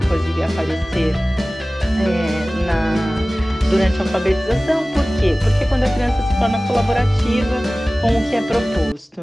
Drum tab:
CC |----------------|----------------|x---------------|----------------|
HH |o---o---o---o---|o---o-----------|----o---o---o---|o---o---o---o---|
SD |----o-------o---|----o-----o--o--|----o-------o---|----oo-----oo---|
T1 |----------------|--------o-------|----------------|----------------|
T2 |----------------|------------o---|----------------|----------------|
FT |----------------|---------------o|----------------|----------------|
BD |o------oo-o-----|o------oo-----o-|o-o---o-o-----o-|--o---o-o-------|

CC |----------------|
HH |o---o---o---o---|
SD |----o-------o---|
T1 |----------------|
T2 |----------------|
FT |----------------|
BD |o-o---o-o-------|